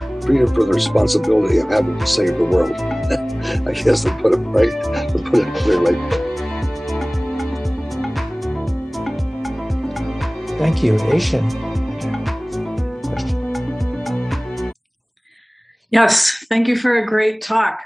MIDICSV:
0, 0, Header, 1, 6, 480
1, 0, Start_track
1, 0, Tempo, 512821
1, 442, Time_signature, 4, 2, 24, 8
1, 13793, End_track
2, 0, Start_track
2, 0, Title_t, "Soft synth lead"
2, 0, Program_c, 0, 80
2, 0, Note_on_c, 0, 74, 107
2, 198, Note_off_c, 0, 74, 0
2, 444, Note_on_c, 0, 72, 103
2, 924, Note_on_c, 0, 71, 97
2, 938, Note_off_c, 0, 72, 0
2, 1401, Note_on_c, 0, 69, 102
2, 1415, Note_off_c, 0, 71, 0
2, 1882, Note_on_c, 0, 72, 100
2, 1896, Note_off_c, 0, 69, 0
2, 2357, Note_off_c, 0, 72, 0
2, 2362, Note_on_c, 0, 76, 127
2, 3284, Note_off_c, 0, 76, 0
2, 4283, Note_on_c, 0, 74, 127
2, 4729, Note_off_c, 0, 74, 0
2, 5003, Note_on_c, 0, 72, 127
2, 5718, Note_on_c, 0, 71, 107
2, 5732, Note_off_c, 0, 72, 0
2, 5956, Note_off_c, 0, 71, 0
2, 5962, Note_on_c, 0, 69, 102
2, 7604, Note_off_c, 0, 69, 0
2, 13793, End_track
3, 0, Start_track
3, 0, Title_t, "Felt piano"
3, 0, Program_c, 1, 0
3, 78, Note_on_c, 1, 66, 78
3, 143, Note_off_c, 1, 66, 0
3, 199, Note_on_c, 1, 66, 83
3, 264, Note_off_c, 1, 66, 0
3, 319, Note_on_c, 1, 64, 73
3, 384, Note_off_c, 1, 64, 0
3, 440, Note_on_c, 1, 60, 88
3, 568, Note_off_c, 1, 60, 0
3, 681, Note_on_c, 1, 64, 82
3, 745, Note_off_c, 1, 64, 0
3, 803, Note_on_c, 1, 62, 76
3, 866, Note_off_c, 1, 62, 0
3, 924, Note_on_c, 1, 60, 92
3, 987, Note_off_c, 1, 60, 0
3, 1043, Note_on_c, 1, 60, 74
3, 1171, Note_off_c, 1, 60, 0
3, 1285, Note_on_c, 1, 64, 75
3, 1348, Note_off_c, 1, 64, 0
3, 1404, Note_on_c, 1, 60, 90
3, 1468, Note_off_c, 1, 60, 0
3, 1525, Note_on_c, 1, 62, 82
3, 1588, Note_off_c, 1, 62, 0
3, 1646, Note_on_c, 1, 60, 81
3, 1773, Note_off_c, 1, 60, 0
3, 1886, Note_on_c, 1, 64, 92
3, 1949, Note_off_c, 1, 64, 0
3, 2006, Note_on_c, 1, 66, 75
3, 2069, Note_off_c, 1, 66, 0
3, 2127, Note_on_c, 1, 66, 76
3, 2189, Note_off_c, 1, 66, 0
3, 2245, Note_on_c, 1, 64, 76
3, 2308, Note_off_c, 1, 64, 0
3, 2366, Note_on_c, 1, 60, 92
3, 2493, Note_off_c, 1, 60, 0
3, 2606, Note_on_c, 1, 64, 87
3, 2669, Note_off_c, 1, 64, 0
3, 2726, Note_on_c, 1, 62, 78
3, 2789, Note_off_c, 1, 62, 0
3, 2845, Note_on_c, 1, 60, 90
3, 2908, Note_off_c, 1, 60, 0
3, 2965, Note_on_c, 1, 60, 75
3, 3092, Note_off_c, 1, 60, 0
3, 3204, Note_on_c, 1, 64, 79
3, 3268, Note_off_c, 1, 64, 0
3, 3323, Note_on_c, 1, 60, 89
3, 3387, Note_off_c, 1, 60, 0
3, 3445, Note_on_c, 1, 62, 85
3, 3508, Note_off_c, 1, 62, 0
3, 3563, Note_on_c, 1, 60, 82
3, 3691, Note_off_c, 1, 60, 0
3, 3801, Note_on_c, 1, 64, 90
3, 3865, Note_off_c, 1, 64, 0
3, 3921, Note_on_c, 1, 66, 73
3, 3985, Note_off_c, 1, 66, 0
3, 4044, Note_on_c, 1, 66, 79
3, 4107, Note_off_c, 1, 66, 0
3, 4165, Note_on_c, 1, 64, 74
3, 4229, Note_off_c, 1, 64, 0
3, 4285, Note_on_c, 1, 62, 100
3, 4413, Note_off_c, 1, 62, 0
3, 4523, Note_on_c, 1, 64, 80
3, 4587, Note_off_c, 1, 64, 0
3, 4644, Note_on_c, 1, 62, 81
3, 4707, Note_off_c, 1, 62, 0
3, 4763, Note_on_c, 1, 60, 88
3, 4827, Note_off_c, 1, 60, 0
3, 4884, Note_on_c, 1, 60, 78
3, 5012, Note_off_c, 1, 60, 0
3, 5126, Note_on_c, 1, 62, 77
3, 5189, Note_off_c, 1, 62, 0
3, 5246, Note_on_c, 1, 60, 85
3, 5309, Note_off_c, 1, 60, 0
3, 5366, Note_on_c, 1, 62, 85
3, 5429, Note_off_c, 1, 62, 0
3, 5486, Note_on_c, 1, 60, 80
3, 5613, Note_off_c, 1, 60, 0
3, 5724, Note_on_c, 1, 64, 87
3, 5788, Note_off_c, 1, 64, 0
3, 5845, Note_on_c, 1, 66, 77
3, 5908, Note_off_c, 1, 66, 0
3, 5965, Note_on_c, 1, 66, 82
3, 6028, Note_off_c, 1, 66, 0
3, 6086, Note_on_c, 1, 64, 81
3, 6149, Note_off_c, 1, 64, 0
3, 6206, Note_on_c, 1, 62, 97
3, 6333, Note_off_c, 1, 62, 0
3, 6444, Note_on_c, 1, 64, 81
3, 6507, Note_off_c, 1, 64, 0
3, 6563, Note_on_c, 1, 62, 84
3, 6627, Note_off_c, 1, 62, 0
3, 6683, Note_on_c, 1, 60, 89
3, 6747, Note_off_c, 1, 60, 0
3, 6801, Note_on_c, 1, 60, 80
3, 6930, Note_off_c, 1, 60, 0
3, 7044, Note_on_c, 1, 62, 81
3, 7107, Note_off_c, 1, 62, 0
3, 7164, Note_on_c, 1, 60, 87
3, 7228, Note_off_c, 1, 60, 0
3, 7281, Note_on_c, 1, 62, 82
3, 7345, Note_off_c, 1, 62, 0
3, 7401, Note_on_c, 1, 60, 83
3, 7529, Note_off_c, 1, 60, 0
3, 7641, Note_on_c, 1, 64, 89
3, 7705, Note_off_c, 1, 64, 0
3, 7760, Note_on_c, 1, 66, 75
3, 7825, Note_off_c, 1, 66, 0
3, 7882, Note_on_c, 1, 66, 86
3, 7946, Note_off_c, 1, 66, 0
3, 8002, Note_on_c, 1, 64, 81
3, 8066, Note_off_c, 1, 64, 0
3, 8122, Note_on_c, 1, 60, 91
3, 8250, Note_off_c, 1, 60, 0
3, 8365, Note_on_c, 1, 64, 85
3, 8428, Note_off_c, 1, 64, 0
3, 8486, Note_on_c, 1, 62, 80
3, 8549, Note_off_c, 1, 62, 0
3, 8604, Note_on_c, 1, 60, 85
3, 8668, Note_off_c, 1, 60, 0
3, 8726, Note_on_c, 1, 60, 77
3, 8853, Note_off_c, 1, 60, 0
3, 8967, Note_on_c, 1, 64, 78
3, 9029, Note_off_c, 1, 64, 0
3, 9087, Note_on_c, 1, 60, 92
3, 9149, Note_off_c, 1, 60, 0
3, 9206, Note_on_c, 1, 62, 85
3, 9269, Note_off_c, 1, 62, 0
3, 9327, Note_on_c, 1, 60, 81
3, 9454, Note_off_c, 1, 60, 0
3, 9564, Note_on_c, 1, 64, 87
3, 9628, Note_off_c, 1, 64, 0
3, 9685, Note_on_c, 1, 66, 69
3, 9748, Note_off_c, 1, 66, 0
3, 9804, Note_on_c, 1, 66, 81
3, 9868, Note_off_c, 1, 66, 0
3, 9925, Note_on_c, 1, 64, 79
3, 9988, Note_off_c, 1, 64, 0
3, 10043, Note_on_c, 1, 60, 93
3, 10171, Note_off_c, 1, 60, 0
3, 10281, Note_on_c, 1, 64, 82
3, 10346, Note_off_c, 1, 64, 0
3, 10400, Note_on_c, 1, 62, 81
3, 10464, Note_off_c, 1, 62, 0
3, 10522, Note_on_c, 1, 60, 91
3, 10586, Note_off_c, 1, 60, 0
3, 10642, Note_on_c, 1, 60, 79
3, 10770, Note_off_c, 1, 60, 0
3, 10879, Note_on_c, 1, 64, 76
3, 10944, Note_off_c, 1, 64, 0
3, 11000, Note_on_c, 1, 60, 92
3, 11064, Note_off_c, 1, 60, 0
3, 11123, Note_on_c, 1, 62, 80
3, 11187, Note_off_c, 1, 62, 0
3, 11241, Note_on_c, 1, 60, 79
3, 11369, Note_off_c, 1, 60, 0
3, 11479, Note_on_c, 1, 64, 91
3, 11544, Note_off_c, 1, 64, 0
3, 11600, Note_on_c, 1, 66, 75
3, 11665, Note_off_c, 1, 66, 0
3, 11720, Note_on_c, 1, 66, 83
3, 11785, Note_off_c, 1, 66, 0
3, 11843, Note_on_c, 1, 64, 75
3, 11906, Note_off_c, 1, 64, 0
3, 11960, Note_on_c, 1, 59, 101
3, 12088, Note_off_c, 1, 59, 0
3, 12201, Note_on_c, 1, 62, 82
3, 12265, Note_off_c, 1, 62, 0
3, 12323, Note_on_c, 1, 60, 82
3, 12387, Note_off_c, 1, 60, 0
3, 12443, Note_on_c, 1, 59, 88
3, 12507, Note_off_c, 1, 59, 0
3, 12561, Note_on_c, 1, 59, 78
3, 12689, Note_off_c, 1, 59, 0
3, 12802, Note_on_c, 1, 62, 81
3, 12866, Note_off_c, 1, 62, 0
3, 12921, Note_on_c, 1, 59, 94
3, 12985, Note_off_c, 1, 59, 0
3, 13041, Note_on_c, 1, 62, 85
3, 13106, Note_off_c, 1, 62, 0
3, 13163, Note_on_c, 1, 59, 81
3, 13291, Note_off_c, 1, 59, 0
3, 13402, Note_on_c, 1, 62, 86
3, 13466, Note_off_c, 1, 62, 0
3, 13523, Note_on_c, 1, 66, 76
3, 13586, Note_off_c, 1, 66, 0
3, 13642, Note_on_c, 1, 66, 79
3, 13706, Note_off_c, 1, 66, 0
3, 13761, Note_on_c, 1, 64, 75
3, 13793, Note_off_c, 1, 64, 0
3, 13793, End_track
4, 0, Start_track
4, 0, Title_t, "String quartet"
4, 0, Program_c, 2, 48
4, 0, Note_on_c, 2, 47, 93
4, 0, Note_on_c, 2, 57, 82
4, 0, Note_on_c, 2, 62, 84
4, 0, Note_on_c, 2, 71, 72
4, 441, Note_on_c, 2, 45, 76
4, 442, Note_off_c, 2, 47, 0
4, 443, Note_off_c, 2, 71, 0
4, 728, Note_on_c, 2, 67, 80
4, 1082, Note_on_c, 2, 60, 82
4, 1220, Note_off_c, 2, 62, 0
4, 4280, Note_off_c, 2, 67, 0
4, 4281, Note_off_c, 2, 45, 0
4, 4283, Note_on_c, 2, 50, 98
4, 4454, Note_on_c, 2, 74, 71
4, 4586, Note_on_c, 2, 66, 83
4, 4886, Note_off_c, 2, 60, 0
4, 8120, Note_on_c, 2, 45, 76
4, 8122, Note_off_c, 2, 50, 0
4, 8122, Note_off_c, 2, 66, 0
4, 8123, Note_off_c, 2, 57, 0
4, 8256, Note_on_c, 2, 57, 82
4, 8343, Note_on_c, 2, 67, 82
4, 8367, Note_on_c, 2, 72, 87
4, 8821, Note_off_c, 2, 74, 0
4, 11958, Note_on_c, 2, 47, 81
4, 11960, Note_off_c, 2, 57, 0
4, 11961, Note_off_c, 2, 45, 0
4, 11961, Note_off_c, 2, 67, 0
4, 11962, Note_off_c, 2, 72, 0
4, 11981, Note_on_c, 2, 59, 78
4, 12030, Note_on_c, 2, 69, 80
4, 12143, Note_on_c, 2, 74, 69
4, 13793, Note_off_c, 2, 47, 0
4, 13793, Note_off_c, 2, 59, 0
4, 13793, Note_off_c, 2, 69, 0
4, 13793, Note_off_c, 2, 74, 0
4, 13793, End_track
5, 0, Start_track
5, 0, Title_t, "Double bass section"
5, 0, Program_c, 3, 48
5, 203, Note_on_c, 3, 35, 88
5, 352, Note_off_c, 3, 35, 0
5, 681, Note_on_c, 3, 33, 105
5, 831, Note_off_c, 3, 33, 0
5, 1162, Note_on_c, 3, 33, 78
5, 1312, Note_off_c, 3, 33, 0
5, 1520, Note_on_c, 3, 33, 86
5, 1596, Note_off_c, 3, 33, 0
5, 1642, Note_on_c, 3, 33, 106
5, 1792, Note_off_c, 3, 33, 0
5, 2121, Note_on_c, 3, 33, 87
5, 2271, Note_off_c, 3, 33, 0
5, 2602, Note_on_c, 3, 33, 97
5, 2752, Note_off_c, 3, 33, 0
5, 3084, Note_on_c, 3, 33, 85
5, 3233, Note_off_c, 3, 33, 0
5, 3446, Note_on_c, 3, 33, 92
5, 3519, Note_off_c, 3, 33, 0
5, 3565, Note_on_c, 3, 33, 108
5, 3713, Note_off_c, 3, 33, 0
5, 4045, Note_on_c, 3, 33, 93
5, 4193, Note_off_c, 3, 33, 0
5, 4525, Note_on_c, 3, 38, 100
5, 4673, Note_off_c, 3, 38, 0
5, 5003, Note_on_c, 3, 38, 84
5, 5152, Note_off_c, 3, 38, 0
5, 5365, Note_on_c, 3, 38, 100
5, 5438, Note_off_c, 3, 38, 0
5, 5485, Note_on_c, 3, 38, 112
5, 5633, Note_off_c, 3, 38, 0
5, 5963, Note_on_c, 3, 38, 89
5, 6112, Note_off_c, 3, 38, 0
5, 6443, Note_on_c, 3, 38, 108
5, 6592, Note_off_c, 3, 38, 0
5, 6922, Note_on_c, 3, 38, 87
5, 7072, Note_off_c, 3, 38, 0
5, 7282, Note_on_c, 3, 38, 97
5, 7357, Note_off_c, 3, 38, 0
5, 7404, Note_on_c, 3, 33, 105
5, 7553, Note_off_c, 3, 33, 0
5, 7884, Note_on_c, 3, 38, 100
5, 8033, Note_off_c, 3, 38, 0
5, 8366, Note_on_c, 3, 33, 99
5, 8514, Note_off_c, 3, 33, 0
5, 8843, Note_on_c, 3, 33, 84
5, 8992, Note_off_c, 3, 33, 0
5, 9202, Note_on_c, 3, 33, 97
5, 9276, Note_off_c, 3, 33, 0
5, 9320, Note_on_c, 3, 33, 116
5, 9471, Note_off_c, 3, 33, 0
5, 9801, Note_on_c, 3, 33, 88
5, 9951, Note_off_c, 3, 33, 0
5, 10280, Note_on_c, 3, 33, 101
5, 10431, Note_off_c, 3, 33, 0
5, 10761, Note_on_c, 3, 33, 86
5, 10911, Note_off_c, 3, 33, 0
5, 11123, Note_on_c, 3, 33, 90
5, 11197, Note_off_c, 3, 33, 0
5, 11243, Note_on_c, 3, 33, 103
5, 11393, Note_off_c, 3, 33, 0
5, 11725, Note_on_c, 3, 33, 89
5, 11873, Note_off_c, 3, 33, 0
5, 12205, Note_on_c, 3, 35, 104
5, 12353, Note_off_c, 3, 35, 0
5, 12684, Note_on_c, 3, 35, 83
5, 12833, Note_off_c, 3, 35, 0
5, 13044, Note_on_c, 3, 35, 95
5, 13118, Note_off_c, 3, 35, 0
5, 13163, Note_on_c, 3, 35, 108
5, 13312, Note_off_c, 3, 35, 0
5, 13643, Note_on_c, 3, 35, 88
5, 13792, Note_off_c, 3, 35, 0
5, 13793, End_track
6, 0, Start_track
6, 0, Title_t, "Drums"
6, 201, Note_on_c, 9, 82, 63
6, 294, Note_off_c, 9, 82, 0
6, 439, Note_on_c, 9, 36, 109
6, 442, Note_on_c, 9, 82, 43
6, 532, Note_off_c, 9, 36, 0
6, 536, Note_off_c, 9, 82, 0
6, 563, Note_on_c, 9, 82, 31
6, 657, Note_off_c, 9, 82, 0
6, 682, Note_on_c, 9, 82, 64
6, 776, Note_off_c, 9, 82, 0
6, 802, Note_on_c, 9, 77, 62
6, 895, Note_off_c, 9, 77, 0
6, 919, Note_on_c, 9, 36, 109
6, 921, Note_on_c, 9, 82, 42
6, 1013, Note_off_c, 9, 36, 0
6, 1015, Note_off_c, 9, 82, 0
6, 1160, Note_on_c, 9, 77, 61
6, 1160, Note_on_c, 9, 82, 63
6, 1253, Note_off_c, 9, 77, 0
6, 1253, Note_off_c, 9, 82, 0
6, 1399, Note_on_c, 9, 36, 113
6, 1401, Note_on_c, 9, 82, 43
6, 1493, Note_off_c, 9, 36, 0
6, 1495, Note_off_c, 9, 82, 0
6, 1642, Note_on_c, 9, 77, 64
6, 1642, Note_on_c, 9, 82, 65
6, 1736, Note_off_c, 9, 77, 0
6, 1736, Note_off_c, 9, 82, 0
6, 1879, Note_on_c, 9, 39, 71
6, 1879, Note_on_c, 9, 82, 40
6, 1880, Note_on_c, 9, 36, 108
6, 1973, Note_off_c, 9, 39, 0
6, 1973, Note_off_c, 9, 82, 0
6, 1974, Note_off_c, 9, 36, 0
6, 2121, Note_on_c, 9, 82, 61
6, 2215, Note_off_c, 9, 82, 0
6, 2360, Note_on_c, 9, 36, 102
6, 2361, Note_on_c, 9, 82, 40
6, 2454, Note_off_c, 9, 36, 0
6, 2454, Note_off_c, 9, 82, 0
6, 2481, Note_on_c, 9, 82, 30
6, 2575, Note_off_c, 9, 82, 0
6, 2601, Note_on_c, 9, 82, 62
6, 2695, Note_off_c, 9, 82, 0
6, 2722, Note_on_c, 9, 77, 68
6, 2815, Note_off_c, 9, 77, 0
6, 2840, Note_on_c, 9, 82, 41
6, 2841, Note_on_c, 9, 36, 108
6, 2933, Note_off_c, 9, 82, 0
6, 2935, Note_off_c, 9, 36, 0
6, 3081, Note_on_c, 9, 82, 60
6, 3174, Note_off_c, 9, 82, 0
6, 3321, Note_on_c, 9, 36, 106
6, 3322, Note_on_c, 9, 82, 38
6, 3415, Note_off_c, 9, 36, 0
6, 3416, Note_off_c, 9, 82, 0
6, 3560, Note_on_c, 9, 82, 62
6, 3654, Note_off_c, 9, 82, 0
6, 3682, Note_on_c, 9, 77, 62
6, 3775, Note_off_c, 9, 77, 0
6, 3801, Note_on_c, 9, 36, 105
6, 3803, Note_on_c, 9, 39, 74
6, 3803, Note_on_c, 9, 82, 44
6, 3895, Note_off_c, 9, 36, 0
6, 3896, Note_off_c, 9, 39, 0
6, 3896, Note_off_c, 9, 82, 0
6, 4045, Note_on_c, 9, 82, 64
6, 4139, Note_off_c, 9, 82, 0
6, 4282, Note_on_c, 9, 36, 99
6, 4283, Note_on_c, 9, 82, 43
6, 4375, Note_off_c, 9, 36, 0
6, 4377, Note_off_c, 9, 82, 0
6, 4404, Note_on_c, 9, 82, 29
6, 4498, Note_off_c, 9, 82, 0
6, 4524, Note_on_c, 9, 82, 61
6, 4618, Note_off_c, 9, 82, 0
6, 4644, Note_on_c, 9, 77, 69
6, 4737, Note_off_c, 9, 77, 0
6, 4762, Note_on_c, 9, 36, 112
6, 4763, Note_on_c, 9, 82, 43
6, 4856, Note_off_c, 9, 36, 0
6, 4856, Note_off_c, 9, 82, 0
6, 5003, Note_on_c, 9, 77, 66
6, 5003, Note_on_c, 9, 82, 60
6, 5096, Note_off_c, 9, 77, 0
6, 5096, Note_off_c, 9, 82, 0
6, 5242, Note_on_c, 9, 36, 110
6, 5244, Note_on_c, 9, 82, 40
6, 5335, Note_off_c, 9, 36, 0
6, 5338, Note_off_c, 9, 82, 0
6, 5484, Note_on_c, 9, 77, 66
6, 5484, Note_on_c, 9, 82, 62
6, 5578, Note_off_c, 9, 77, 0
6, 5578, Note_off_c, 9, 82, 0
6, 5721, Note_on_c, 9, 36, 105
6, 5722, Note_on_c, 9, 39, 78
6, 5722, Note_on_c, 9, 82, 42
6, 5815, Note_off_c, 9, 36, 0
6, 5816, Note_off_c, 9, 39, 0
6, 5816, Note_off_c, 9, 82, 0
6, 5962, Note_on_c, 9, 82, 64
6, 6055, Note_off_c, 9, 82, 0
6, 6201, Note_on_c, 9, 36, 109
6, 6204, Note_on_c, 9, 82, 42
6, 6295, Note_off_c, 9, 36, 0
6, 6298, Note_off_c, 9, 82, 0
6, 6323, Note_on_c, 9, 82, 30
6, 6417, Note_off_c, 9, 82, 0
6, 6442, Note_on_c, 9, 82, 63
6, 6536, Note_off_c, 9, 82, 0
6, 6564, Note_on_c, 9, 77, 69
6, 6564, Note_on_c, 9, 82, 30
6, 6658, Note_off_c, 9, 77, 0
6, 6658, Note_off_c, 9, 82, 0
6, 6681, Note_on_c, 9, 36, 103
6, 6683, Note_on_c, 9, 82, 41
6, 6774, Note_off_c, 9, 36, 0
6, 6776, Note_off_c, 9, 82, 0
6, 6922, Note_on_c, 9, 77, 68
6, 6922, Note_on_c, 9, 82, 60
6, 7015, Note_off_c, 9, 77, 0
6, 7015, Note_off_c, 9, 82, 0
6, 7161, Note_on_c, 9, 36, 109
6, 7163, Note_on_c, 9, 82, 43
6, 7255, Note_off_c, 9, 36, 0
6, 7257, Note_off_c, 9, 82, 0
6, 7403, Note_on_c, 9, 82, 62
6, 7497, Note_off_c, 9, 82, 0
6, 7524, Note_on_c, 9, 77, 68
6, 7618, Note_off_c, 9, 77, 0
6, 7641, Note_on_c, 9, 36, 105
6, 7643, Note_on_c, 9, 39, 75
6, 7643, Note_on_c, 9, 82, 44
6, 7735, Note_off_c, 9, 36, 0
6, 7737, Note_off_c, 9, 39, 0
6, 7737, Note_off_c, 9, 82, 0
6, 7883, Note_on_c, 9, 82, 62
6, 7976, Note_off_c, 9, 82, 0
6, 8121, Note_on_c, 9, 36, 116
6, 8124, Note_on_c, 9, 82, 42
6, 8215, Note_off_c, 9, 36, 0
6, 8218, Note_off_c, 9, 82, 0
6, 8364, Note_on_c, 9, 82, 68
6, 8458, Note_off_c, 9, 82, 0
6, 8484, Note_on_c, 9, 77, 71
6, 8578, Note_off_c, 9, 77, 0
6, 8601, Note_on_c, 9, 36, 112
6, 8605, Note_on_c, 9, 82, 45
6, 8694, Note_off_c, 9, 36, 0
6, 8699, Note_off_c, 9, 82, 0
6, 8845, Note_on_c, 9, 77, 65
6, 8845, Note_on_c, 9, 82, 66
6, 8939, Note_off_c, 9, 77, 0
6, 8939, Note_off_c, 9, 82, 0
6, 9080, Note_on_c, 9, 36, 111
6, 9085, Note_on_c, 9, 82, 44
6, 9174, Note_off_c, 9, 36, 0
6, 9179, Note_off_c, 9, 82, 0
6, 9325, Note_on_c, 9, 77, 74
6, 9325, Note_on_c, 9, 82, 66
6, 9418, Note_off_c, 9, 77, 0
6, 9418, Note_off_c, 9, 82, 0
6, 9560, Note_on_c, 9, 36, 109
6, 9564, Note_on_c, 9, 39, 78
6, 9564, Note_on_c, 9, 82, 44
6, 9654, Note_off_c, 9, 36, 0
6, 9657, Note_off_c, 9, 39, 0
6, 9657, Note_off_c, 9, 82, 0
6, 9805, Note_on_c, 9, 82, 60
6, 9898, Note_off_c, 9, 82, 0
6, 10040, Note_on_c, 9, 36, 114
6, 10043, Note_on_c, 9, 82, 47
6, 10134, Note_off_c, 9, 36, 0
6, 10136, Note_off_c, 9, 82, 0
6, 10281, Note_on_c, 9, 82, 68
6, 10375, Note_off_c, 9, 82, 0
6, 10402, Note_on_c, 9, 77, 68
6, 10495, Note_off_c, 9, 77, 0
6, 10520, Note_on_c, 9, 36, 112
6, 10521, Note_on_c, 9, 82, 48
6, 10614, Note_off_c, 9, 36, 0
6, 10614, Note_off_c, 9, 82, 0
6, 10762, Note_on_c, 9, 82, 67
6, 10855, Note_off_c, 9, 82, 0
6, 11001, Note_on_c, 9, 36, 119
6, 11002, Note_on_c, 9, 82, 46
6, 11094, Note_off_c, 9, 36, 0
6, 11096, Note_off_c, 9, 82, 0
6, 11241, Note_on_c, 9, 82, 65
6, 11335, Note_off_c, 9, 82, 0
6, 11361, Note_on_c, 9, 77, 65
6, 11454, Note_off_c, 9, 77, 0
6, 11481, Note_on_c, 9, 36, 113
6, 11482, Note_on_c, 9, 39, 82
6, 11482, Note_on_c, 9, 82, 46
6, 11575, Note_off_c, 9, 36, 0
6, 11576, Note_off_c, 9, 39, 0
6, 11576, Note_off_c, 9, 82, 0
6, 11721, Note_on_c, 9, 82, 68
6, 11815, Note_off_c, 9, 82, 0
6, 11960, Note_on_c, 9, 82, 46
6, 11961, Note_on_c, 9, 36, 111
6, 12054, Note_off_c, 9, 82, 0
6, 12055, Note_off_c, 9, 36, 0
6, 12201, Note_on_c, 9, 82, 70
6, 12295, Note_off_c, 9, 82, 0
6, 12323, Note_on_c, 9, 77, 67
6, 12416, Note_off_c, 9, 77, 0
6, 12441, Note_on_c, 9, 36, 112
6, 12442, Note_on_c, 9, 82, 43
6, 12535, Note_off_c, 9, 36, 0
6, 12535, Note_off_c, 9, 82, 0
6, 12681, Note_on_c, 9, 77, 61
6, 12681, Note_on_c, 9, 82, 69
6, 12775, Note_off_c, 9, 77, 0
6, 12775, Note_off_c, 9, 82, 0
6, 12921, Note_on_c, 9, 82, 46
6, 12922, Note_on_c, 9, 36, 119
6, 13015, Note_off_c, 9, 36, 0
6, 13015, Note_off_c, 9, 82, 0
6, 13161, Note_on_c, 9, 77, 67
6, 13161, Note_on_c, 9, 82, 70
6, 13254, Note_off_c, 9, 77, 0
6, 13254, Note_off_c, 9, 82, 0
6, 13400, Note_on_c, 9, 39, 77
6, 13400, Note_on_c, 9, 82, 47
6, 13401, Note_on_c, 9, 36, 113
6, 13494, Note_off_c, 9, 39, 0
6, 13494, Note_off_c, 9, 82, 0
6, 13495, Note_off_c, 9, 36, 0
6, 13640, Note_on_c, 9, 82, 65
6, 13734, Note_off_c, 9, 82, 0
6, 13793, End_track
0, 0, End_of_file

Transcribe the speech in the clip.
freedom from the responsibility of having to save the world. I guess to put it right, to put it clearly. Thank you. Asian, question. Yes, thank you for a great talk.